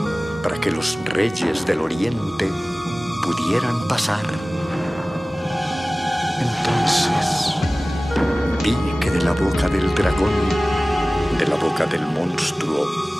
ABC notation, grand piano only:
X:1
M:4/4
L:1/16
Q:1/4=63
K:Abmix
V:1 name="Grand piano"
z16 | z12 a f e2 | z16 |]
V:2 name="Grand piano" clef=bass
E,,2 B,,2 G,4 E,4 B,,4 | A,,2 E,2 E4 C4 E,4 | D,4 [A,DE]4 [A,DE]4 [A,DE]4 |]